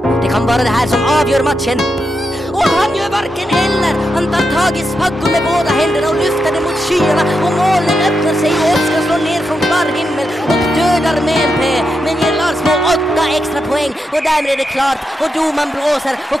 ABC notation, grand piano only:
X:1
M:4/4
L:1/8
Q:1/4=69
K:Bbm
V:1 name="Grand piano"
[CDFAB]2 [DFAB]2 [DFAB]2 [DFAB]2 | [DFAc]2 [DFAc]2 [DFAd]2 [DFABc]2 | [EGAc]2 [EGAc]2 [EGAB]2 [EGAc]2 | [EFGB]2 [EFGB]2 [EGBf]2 [EGAf]2 |]
V:2 name="Grand piano" clef=bass
[B,,,F,,]8 | [D,,A,,]8 | [A,,E,]8 | [E,,B,,]8 |]